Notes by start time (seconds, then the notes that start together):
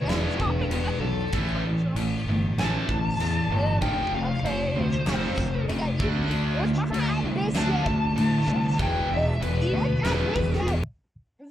0.07 E1 E2 B2 E3 B4 D5, snare, crash
0.38 E1 E2 B2 D4 B4, kick
0.69 E1 E2 B2 D4 B4, crash
1.00 B1 E2 B2 A4
1.32 A1 A2 E3 A3, kick, crash
1.65 A2 E3
1.95 A1 A2 E3, crash
2.25 G1 A2
2.29 E3
2.56 A1 A2 E3 A5, snare, crash
2.60 A3
2.89 A1 A2 E3, kick
3.18 E2 A2 E3, crash
3.49 G1 A2 E3
3.81 F1 F2 C3 F3 G5, kick, crash
4.11 F1 F2 C3 F5
4.43 F1 F2 C3 C5, crash
4.74 D2 F2 C3
5.06 F1 F2 C3 F3, snare, crash
5.37 F1 F2 C3, kick
5.68 F1 F2 C3, crash
6.00 D2 D3 A3 D4, kick
6.29 D2 D3 A3 D4, crash
6.63 D3 A3
6.91 D2 D3 A3, crash
7.23 C2 D3 A3
7.53 D2 D3 A3 D4, snare, crash
7.57 A5
7.85 D2 D3 A3, kick
8.16 A2 D3 A3, crash
8.46 C2 D3 A3
8.78 E1 E2 B2 E3, kick, crash
8.82 G5
9.09 E1 E2 B2
9.13 E5
9.40 E1 E2 B2 B4, crash
9.71 D2 E2 B2
10.03 E1 E2 B2 E3, snare, crash
10.35 E1 E2 B2, kick
10.53 snare
10.65 E1 E2 B2, crash